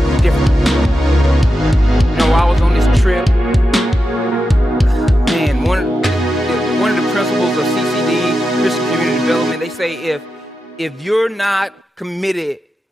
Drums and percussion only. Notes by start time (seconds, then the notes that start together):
0.19 kick
0.47 kick
0.66 snare
0.85 kick
1.43 kick
1.73 kick
2.00 kick
2.20 snare
2.39 kick
2.58 kick
2.97 kick
3.27 kick
3.54 kick
3.74 snare
3.93 kick
4.51 kick
4.80 kick
5.08 kick
5.27 snare
5.47 kick
5.66 kick
6.04 snare, clap, floor tom